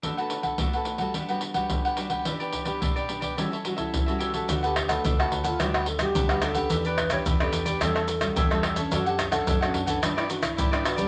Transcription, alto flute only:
\new Staff \with { instrumentName = "Alto flute" } { \time 4/4 \key d \major \tempo 4 = 108 r1 | r2 r8 fis'16 e'8. fis'8~ | fis'16 g'8 a'8 fis'8 f'16 fis'8 a'16 g'8. a'8~ | a'16 b'8 cis''8 a'8 g'16 a'4. r8 |
fis'16 g'8 a'8 fis'8 d'16 d'16 e'16 fis'16 e'8. fis'16 g'16 | }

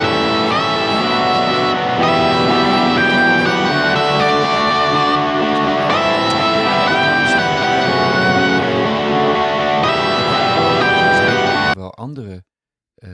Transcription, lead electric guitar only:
\new Staff \with { instrumentName = "Lead electric guitar" } { \time 4/4 \key e \minor \tempo 4 = 122 e''4 e''2~ e''8 r8 | e''2 g''4 fis''4 | e''8 d''2 r4. | e''2 g''4 fis''8 fis''8~ |
fis''4. r2 r8 | e''2 g''4 fis''4 | }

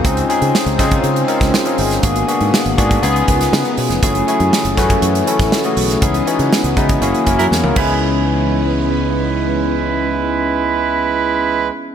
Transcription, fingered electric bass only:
\new Staff \with { instrumentName = "Fingered electric bass" } { \clef bass \time 4/4 \key fis \mixolydian \tempo 4 = 120 cis,8 r16 cis16 r16 cis,16 cis8 cis8 r16 cis,16 r8 g,,8 | gis,,8 r16 gis,16 r16 gis,,16 gis,8 cis,8 cis,8 cis16 r16 b,16 eis,,16 | fis,,8 r16 fis,16 r16 fis,,16 fis,8 fis,8 r16 a,,16 r8 b,,8 | cis,8 r16 cis16 r16 cis,16 cis8 fis,,16 r16 fis,,16 fis,16 e,16 cis,16 cis,8~ |
cis,1~ | cis,1 | }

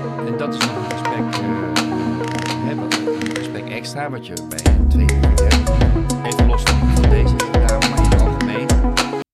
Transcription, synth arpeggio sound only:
\new Staff \with { instrumentName = "Synth arpeggio sound" } { \time 4/4 \key cis \dorian \tempo 4 = 104 ais16 ais'16 ais16 ais16 ais16 fis'16 ais16 ais'16 ais16 b'16 ais16 dis'16 ais16 fis'16 ais16 ais'16 | ais16 ais16 ais16 fis'16 ais16 ais'16 ais16 b'16 r2 | b16 b16 b16 gis'16 b16 b'16 b16 cis''16 b16 e'16 b16 gis'16 b16 b'16 b16 b16 | b16 gis'16 b16 b'16 b16 cis''16 b16 e'16 b16 gis'16 b16 b'16 b16 b16 b16 gis'16 | }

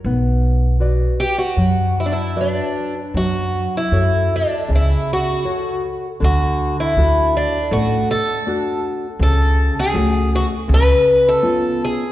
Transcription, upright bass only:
\new Staff \with { instrumentName = "Upright bass" } { \clef bass \time 4/4 \key b \minor \tempo 4 = 80 b,,2 fis,2 | \key fis \minor fis,4 fis,4 cis,8 r4. | d,4 d,4 a,,8 r4. | cis,4 cis,4 cis,8 r4. | }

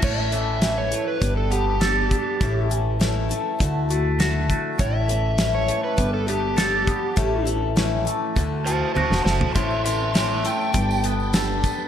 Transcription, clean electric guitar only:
\new Staff \with { instrumentName = "Clean electric guitar" } { \clef bass \time 4/4 \key a \mixolydian \tempo 4 = 101 a,8 e8 e8 a8 g8 b8 a'8 b8 | a,8 e8 e8 a8 d8 a8 fis'8 a8 | a,8 e8 e8 a8 g8 b8 a'8 b8 | a,8 e8 e8 a8 d8 a8 fis'8 a8 |
a,8 e8 e8 a8 g8 b8 a'8 b8 | }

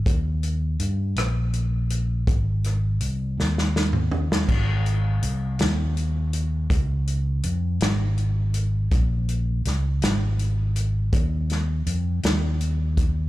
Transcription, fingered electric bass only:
\new Staff \with { instrumentName = "Fingered electric bass" } { \clef bass \time 6/8 \key aes \major \tempo 4. = 54 ees,4 g,8 bes,,4. | aes,,4 c,8 ees,4. | aes,,4 c,8 ees,4. | des,4 f,8 aes,,4. |
bes,,4 des,8 aes,,4. | ees,4 f,8 ees,4. | }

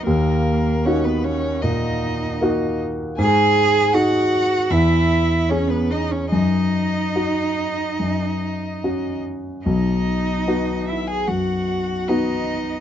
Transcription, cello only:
\new Staff \with { instrumentName = "Cello" } { \time 4/4 \key b \major \tempo 4 = 75 ais4 cis'16 b16 cis'8 dis'4. r8 | gis'4 fis'4 e'4 cis'16 b16 dis'16 cis'16 | dis'2.~ dis'8 r8 | dis'4. e'16 gis'16 fis'4 dis'4 | }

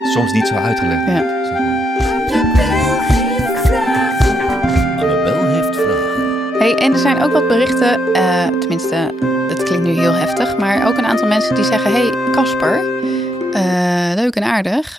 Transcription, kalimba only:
<<
  \new Staff \with { instrumentName = "Kalimba" } { \time 6/8 \key c \dorian \tempo 4. = 52 r8 g'8 c'8 g'8 c'8 g'8 | bes8 g'8 bes8 g'8 c'8 g'8 | c'8 a'8 c'8 a'8 c'8 g'8 | c'8 a'8 c'8 a'8 c'8 g'8 |
c'8 g'8 c'8 g'8 c'8 f'8 | c'8 g'8 c'8 g'8 c'8 f'8 | }
  \new Staff \with { instrumentName = "Kalimba" } { \clef bass \time 6/8 \key c \dorian c'2. | ees'2. | f2. | f2. |
c2. | c2. | }
>>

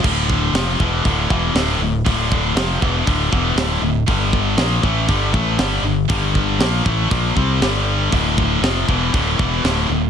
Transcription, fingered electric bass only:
\new Staff \with { instrumentName = "Fingered electric bass" } { \clef bass \time 4/4 \key d \minor \tempo 4 = 119 d,,4 f,,8 e,,8 d,,8 e,,8 d,,8 d,,8 | d,,4 f,,8 e,,8 d,,8 e,,8 d,,8 d,,8 | g,,4 bes,,8 a,,8 g,,8 a,,8 g,,8 g,,8 | g,,4 bes,,8 a,,8 bes,,8 c,8 g,,4 |
d,,4 f,,8 e,,8 d,,8 e,,8 d,,8 d,,8 | }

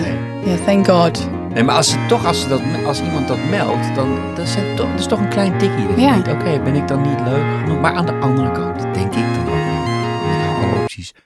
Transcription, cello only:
\new Staff \with { instrumentName = "Cello" } { \clef bass \time 5/4 \key bes \dorian \tempo 4 = 166 bes,8 r8 f,4 bes,4 f,4 bes,4 | bes,4 f,4 bes,4 f,4 bes,4 | bes,4 f,4 bes,4 f,4 bes,4 | bes,4 f,4 bes,4 f,4 bes,4 |
bes,4 f,4 bes,4 f,4 bes,4 | bes,4 ees4 bes,4 ees4 bes,4 | }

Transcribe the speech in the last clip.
Nee. ja, thank God. Nee, maar als ze toch, als, ze dat, als iemand dat meldt, dan dat zijn toch, dat is toch een klein tikkie. Dat je Ja. denkt, oké, ben ik dan niet leuk genoeg? Maar aan de andere kant denk ik dan ook weer, want ik hou alle opties